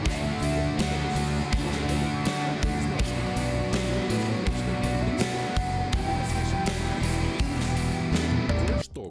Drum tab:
HH |o-o-o-o-o-o-o-o-|o-o-o-o-o-o-o-o-|o-o-o-o-o-o-----|
SD |----o----o--o---|----o-------o---|----o----o--o---|
T1 |----------------|----------------|-------------o--|
T2 |----------------|----------------|--------------o-|
FT |----------------|----------------|---------------o|
BD |o-------o-----o-|o-------o-----o-|o-------o-------|